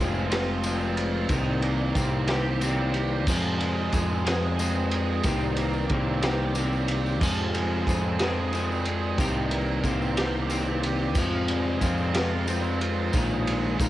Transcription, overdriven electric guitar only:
0, 0, Header, 1, 2, 480
1, 0, Start_track
1, 0, Tempo, 657895
1, 943, Time_signature, 6, 3, 24, 8
1, 10139, End_track
2, 0, Start_track
2, 0, Title_t, "Overdriven electric guitar"
2, 0, Program_c, 0, 29
2, 0, Note_on_c, 0, 53, 77
2, 0, Note_on_c, 0, 56, 62
2, 0, Note_on_c, 0, 60, 75
2, 217, Note_on_c, 0, 65, 76
2, 465, Note_off_c, 0, 60, 0
2, 468, Note_on_c, 0, 60, 60
2, 689, Note_off_c, 0, 65, 0
2, 697, Note_on_c, 0, 65, 74
2, 711, Note_off_c, 0, 53, 0
2, 940, Note_off_c, 0, 65, 0
2, 948, Note_off_c, 0, 56, 0
2, 949, Note_on_c, 0, 51, 66
2, 1186, Note_on_c, 0, 58, 65
2, 1208, Note_off_c, 0, 60, 0
2, 1416, Note_on_c, 0, 60, 69
2, 1664, Note_on_c, 0, 67, 84
2, 1903, Note_off_c, 0, 60, 0
2, 1906, Note_on_c, 0, 60, 70
2, 2133, Note_off_c, 0, 67, 0
2, 2142, Note_on_c, 0, 67, 69
2, 2146, Note_off_c, 0, 51, 0
2, 2382, Note_off_c, 0, 67, 0
2, 2383, Note_on_c, 0, 53, 70
2, 2384, Note_off_c, 0, 58, 0
2, 2622, Note_on_c, 0, 56, 68
2, 2860, Note_off_c, 0, 60, 0
2, 2863, Note_on_c, 0, 60, 61
2, 3100, Note_on_c, 0, 68, 79
2, 3345, Note_off_c, 0, 60, 0
2, 3348, Note_on_c, 0, 60, 75
2, 3572, Note_off_c, 0, 68, 0
2, 3581, Note_on_c, 0, 68, 76
2, 3582, Note_off_c, 0, 53, 0
2, 3821, Note_off_c, 0, 68, 0
2, 3822, Note_off_c, 0, 56, 0
2, 3822, Note_on_c, 0, 51, 69
2, 4064, Note_on_c, 0, 58, 67
2, 4086, Note_off_c, 0, 60, 0
2, 4313, Note_on_c, 0, 60, 72
2, 4544, Note_on_c, 0, 67, 76
2, 4783, Note_off_c, 0, 60, 0
2, 4786, Note_on_c, 0, 60, 68
2, 5020, Note_off_c, 0, 67, 0
2, 5022, Note_off_c, 0, 51, 0
2, 5029, Note_on_c, 0, 67, 77
2, 5263, Note_off_c, 0, 58, 0
2, 5265, Note_off_c, 0, 67, 0
2, 5276, Note_on_c, 0, 53, 68
2, 5521, Note_on_c, 0, 56, 60
2, 5752, Note_off_c, 0, 60, 0
2, 5755, Note_on_c, 0, 60, 66
2, 6000, Note_on_c, 0, 68, 78
2, 6224, Note_off_c, 0, 60, 0
2, 6227, Note_on_c, 0, 60, 71
2, 6455, Note_off_c, 0, 68, 0
2, 6464, Note_on_c, 0, 68, 67
2, 6469, Note_off_c, 0, 53, 0
2, 6702, Note_on_c, 0, 51, 73
2, 6703, Note_off_c, 0, 68, 0
2, 6711, Note_off_c, 0, 56, 0
2, 6943, Note_on_c, 0, 58, 58
2, 6965, Note_off_c, 0, 60, 0
2, 7185, Note_on_c, 0, 60, 70
2, 7427, Note_on_c, 0, 67, 74
2, 7653, Note_off_c, 0, 60, 0
2, 7662, Note_on_c, 0, 60, 63
2, 7900, Note_off_c, 0, 67, 0
2, 7902, Note_off_c, 0, 51, 0
2, 7909, Note_on_c, 0, 67, 73
2, 8142, Note_off_c, 0, 60, 0
2, 8143, Note_off_c, 0, 58, 0
2, 8145, Note_off_c, 0, 67, 0
2, 8147, Note_on_c, 0, 53, 79
2, 8385, Note_on_c, 0, 56, 61
2, 8629, Note_on_c, 0, 60, 64
2, 8866, Note_on_c, 0, 65, 80
2, 9096, Note_off_c, 0, 60, 0
2, 9105, Note_on_c, 0, 60, 75
2, 9350, Note_off_c, 0, 65, 0
2, 9353, Note_on_c, 0, 65, 75
2, 9584, Note_off_c, 0, 60, 0
2, 9587, Note_off_c, 0, 53, 0
2, 9590, Note_on_c, 0, 51, 67
2, 9612, Note_off_c, 0, 65, 0
2, 9829, Note_off_c, 0, 56, 0
2, 9832, Note_on_c, 0, 56, 64
2, 10057, Note_on_c, 0, 63, 64
2, 10139, Note_off_c, 0, 51, 0
2, 10139, Note_off_c, 0, 56, 0
2, 10139, Note_off_c, 0, 63, 0
2, 10139, End_track
0, 0, End_of_file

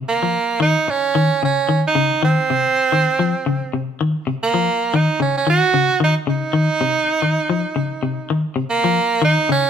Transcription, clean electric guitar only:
0, 0, Header, 1, 3, 480
1, 0, Start_track
1, 0, Tempo, 538213
1, 75, Time_signature, 4, 2, 24, 8
1, 8648, End_track
2, 0, Start_track
2, 0, Title_t, "Clean electric guitar"
2, 0, Program_c, 0, 27
2, 202, Note_on_c, 0, 53, 55
2, 336, Note_off_c, 0, 53, 0
2, 535, Note_on_c, 0, 51, 84
2, 674, Note_off_c, 0, 51, 0
2, 1027, Note_on_c, 0, 51, 90
2, 1162, Note_off_c, 0, 51, 0
2, 1273, Note_on_c, 0, 49, 65
2, 1407, Note_off_c, 0, 49, 0
2, 1503, Note_on_c, 0, 51, 77
2, 1640, Note_off_c, 0, 51, 0
2, 1741, Note_on_c, 0, 49, 73
2, 1878, Note_off_c, 0, 49, 0
2, 1985, Note_on_c, 0, 51, 89
2, 2121, Note_off_c, 0, 51, 0
2, 2231, Note_on_c, 0, 48, 66
2, 2365, Note_off_c, 0, 48, 0
2, 2607, Note_on_c, 0, 51, 73
2, 2740, Note_off_c, 0, 51, 0
2, 2847, Note_on_c, 0, 53, 63
2, 2980, Note_off_c, 0, 53, 0
2, 3088, Note_on_c, 0, 49, 72
2, 3221, Note_off_c, 0, 49, 0
2, 3330, Note_on_c, 0, 48, 66
2, 3463, Note_off_c, 0, 48, 0
2, 3573, Note_on_c, 0, 51, 78
2, 3705, Note_off_c, 0, 51, 0
2, 3807, Note_on_c, 0, 48, 68
2, 3867, Note_off_c, 0, 48, 0
2, 4048, Note_on_c, 0, 53, 57
2, 4181, Note_off_c, 0, 53, 0
2, 4402, Note_on_c, 0, 51, 85
2, 4533, Note_off_c, 0, 51, 0
2, 4637, Note_on_c, 0, 49, 71
2, 4770, Note_off_c, 0, 49, 0
2, 4876, Note_on_c, 0, 51, 81
2, 5009, Note_off_c, 0, 51, 0
2, 5118, Note_on_c, 0, 49, 69
2, 5250, Note_off_c, 0, 49, 0
2, 5353, Note_on_c, 0, 51, 82
2, 5487, Note_off_c, 0, 51, 0
2, 5593, Note_on_c, 0, 49, 77
2, 5727, Note_off_c, 0, 49, 0
2, 5826, Note_on_c, 0, 51, 90
2, 5962, Note_off_c, 0, 51, 0
2, 6072, Note_on_c, 0, 48, 70
2, 6206, Note_off_c, 0, 48, 0
2, 6441, Note_on_c, 0, 51, 66
2, 6576, Note_off_c, 0, 51, 0
2, 6685, Note_on_c, 0, 53, 68
2, 6818, Note_off_c, 0, 53, 0
2, 6919, Note_on_c, 0, 49, 67
2, 7054, Note_off_c, 0, 49, 0
2, 7158, Note_on_c, 0, 48, 65
2, 7294, Note_off_c, 0, 48, 0
2, 7404, Note_on_c, 0, 51, 79
2, 7538, Note_off_c, 0, 51, 0
2, 7632, Note_on_c, 0, 48, 70
2, 7696, Note_off_c, 0, 48, 0
2, 7884, Note_on_c, 0, 53, 66
2, 8019, Note_off_c, 0, 53, 0
2, 8219, Note_on_c, 0, 51, 87
2, 8357, Note_off_c, 0, 51, 0
2, 8466, Note_on_c, 0, 49, 67
2, 8602, Note_off_c, 0, 49, 0
2, 8648, End_track
3, 0, Start_track
3, 0, Title_t, "Muted clean electric guitar strokes"
3, 786, Note_on_c, 9, 29, 65
3, 875, Note_off_c, 9, 29, 0
3, 8648, End_track
0, 0, End_of_file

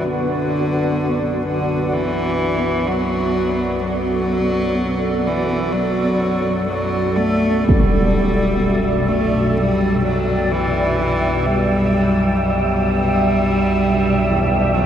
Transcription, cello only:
0, 0, Header, 1, 2, 480
1, 0, Start_track
1, 0, Key_signature, 2, "minor"
1, 0, Tempo, 946372
1, 39, Time_signature, 4, 2, 24, 8
1, 2919, Tempo, 961538
1, 4839, Tempo, 940439
1, 7523, End_track
2, 0, Start_track
2, 0, Title_t, "Cello"
2, 0, Program_c, 0, 42
2, 3, Note_on_c, 0, 52, 57
2, 22, Note_on_c, 0, 50, 77
2, 30, Note_off_c, 0, 52, 0
2, 739, Note_off_c, 0, 50, 0
2, 742, Note_on_c, 0, 50, 77
2, 977, Note_on_c, 0, 52, 86
2, 985, Note_off_c, 0, 50, 0
2, 1459, Note_on_c, 0, 54, 84
2, 1467, Note_off_c, 0, 52, 0
2, 1940, Note_off_c, 0, 54, 0
2, 1943, Note_on_c, 0, 54, 87
2, 2675, Note_on_c, 0, 52, 81
2, 2683, Note_off_c, 0, 54, 0
2, 2905, Note_on_c, 0, 54, 84
2, 2913, Note_off_c, 0, 52, 0
2, 3381, Note_off_c, 0, 54, 0
2, 3384, Note_on_c, 0, 54, 80
2, 3627, Note_on_c, 0, 57, 89
2, 3635, Note_off_c, 0, 54, 0
2, 3859, Note_on_c, 0, 55, 88
2, 3867, Note_off_c, 0, 57, 0
2, 4579, Note_on_c, 0, 57, 86
2, 4586, Note_off_c, 0, 55, 0
2, 4825, Note_on_c, 0, 55, 91
2, 4833, Note_off_c, 0, 57, 0
2, 5065, Note_off_c, 0, 55, 0
2, 5068, Note_on_c, 0, 54, 80
2, 5306, Note_on_c, 0, 52, 83
2, 5313, Note_off_c, 0, 54, 0
2, 5791, Note_on_c, 0, 55, 89
2, 5798, Note_off_c, 0, 52, 0
2, 6267, Note_off_c, 0, 55, 0
2, 6270, Note_on_c, 0, 55, 93
2, 7464, Note_on_c, 0, 54, 75
2, 7472, Note_off_c, 0, 55, 0
2, 7523, Note_off_c, 0, 54, 0
2, 7523, End_track
0, 0, End_of_file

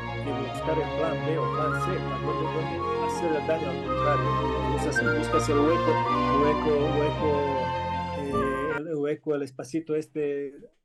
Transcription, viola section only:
0, 0, Header, 1, 2, 480
1, 0, Start_track
1, 0, Tempo, 363196
1, 827, Time_signature, 3, 2, 24, 8
1, 8497, Tempo, 378788
1, 11475, End_track
2, 0, Start_track
2, 0, Title_t, "Viola section"
2, 0, Program_c, 0, 48
2, 0, Note_on_c, 0, 73, 43
2, 310, Note_off_c, 0, 73, 0
2, 353, Note_on_c, 0, 75, 44
2, 824, Note_off_c, 0, 75, 0
2, 838, Note_on_c, 0, 73, 51
2, 1792, Note_on_c, 0, 70, 39
2, 1795, Note_off_c, 0, 73, 0
2, 2257, Note_off_c, 0, 70, 0
2, 2274, Note_on_c, 0, 68, 51
2, 2735, Note_off_c, 0, 68, 0
2, 2759, Note_on_c, 0, 68, 42
2, 3217, Note_off_c, 0, 68, 0
2, 3227, Note_on_c, 0, 73, 47
2, 3698, Note_off_c, 0, 73, 0
2, 3701, Note_on_c, 0, 70, 54
2, 4163, Note_off_c, 0, 70, 0
2, 4183, Note_on_c, 0, 68, 47
2, 5113, Note_on_c, 0, 72, 62
2, 5126, Note_off_c, 0, 68, 0
2, 5597, Note_off_c, 0, 72, 0
2, 5607, Note_on_c, 0, 69, 54
2, 6067, Note_off_c, 0, 69, 0
2, 6083, Note_on_c, 0, 69, 54
2, 6551, Note_off_c, 0, 69, 0
2, 6560, Note_on_c, 0, 70, 67
2, 7508, Note_off_c, 0, 70, 0
2, 7520, Note_on_c, 0, 72, 58
2, 7997, Note_on_c, 0, 71, 65
2, 8007, Note_off_c, 0, 72, 0
2, 8480, Note_off_c, 0, 71, 0
2, 8491, Note_on_c, 0, 74, 56
2, 8959, Note_on_c, 0, 75, 51
2, 8966, Note_off_c, 0, 74, 0
2, 9440, Note_off_c, 0, 75, 0
2, 9455, Note_on_c, 0, 72, 48
2, 10673, Note_off_c, 0, 72, 0
2, 11381, Note_on_c, 0, 70, 45
2, 11384, Note_on_c, 0, 62, 48
2, 11475, Note_off_c, 0, 62, 0
2, 11475, Note_off_c, 0, 70, 0
2, 11475, End_track
0, 0, End_of_file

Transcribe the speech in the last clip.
que buscar en plan B o plan C, para dónde, dónde hacer el daño al contrario. Buscas, buscas el hueco, hueco, hueco, eh, el hueco, el espacito este